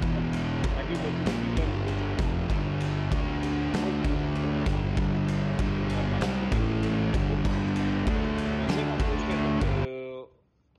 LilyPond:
<<
  \new Staff \with { instrumentName = "Distorted electric guitar" } { \clef bass \time 4/4 \key d \mixolydian \tempo 4 = 97 r1 | r1 | r1 | <g, d g>4 <d a d'>4 <d a d'>8 <d a d'>4 <g, d g>8 | }
  \new Staff \with { instrumentName = "Distorted electric guitar" } { \clef bass \time 4/4 \key d \mixolydian <e, b, e>4 <f, c f>4 <ais, eis ais>8 <g, d g>4 <f, c f>8 | <g, d g>4 <d a d'>4 <d a d'>8 <d a d'>4 <g, d g>8 | <g, d g>4 <g, d g>4 <c g c'>8 <a, e a>4 <g, d g>8 | <g, d g>4 <d a d'>4 <d a d'>8 <d a d'>4 <g, d g>8 | }
  \new Staff \with { instrumentName = "Distorted electric guitar" } { \clef bass \time 4/4 \key d \mixolydian <e, b, e>4 <f, c f>4 <ais, eis ais>8 <g, d g>4 <f, c f>8 | <g, d g>4 <d a d'>4 <d a d'>8 <d a d'>4 <g, d g>8 | <g, d g>4 <g, d g>4 <c g c'>8 <a, e a>4 <g, d g>8 | <g, d g>4 <d a d'>4 <d a d'>8 <d a d'>4 <g, d g>8 | }
  \new Staff \with { instrumentName = "Fingered electric bass" } { \clef bass \time 4/4 \key d \mixolydian e,,4 f,,4 ais,,8 g,,4 f,,8 | g,,4 d,4 d,8 d,4 g,,8 | g,,4 g,,4 c,8 a,,4 g,,8 | g,,4 d,4 d,8 d,4 g,,8 | }
  \new DrumStaff \with { instrumentName = "Drums" } \drummode { \time 4/4 <bd cymr>8 cymr8 <bd cymr>8 cymr8 <cymr sn>8 <bd cymr>8 cymr8 <bd cymr sn>8 | <bd cymr>8 cymr8 <bd cymr>8 cymr8 <cymr sn>8 <bd cymr>8 cymr8 <bd cymr sn>8 | <bd cymr>8 cymr8 <bd cymr>8 cymr8 <cymr sn>8 <bd cymr>8 cymr8 <bd cymr>8 | <cymc bd>8 cymr8 <bd cymr>8 cymr8 <cymr sn>8 <bd cymr>8 cymr8 <bd cymr>8 | }
>>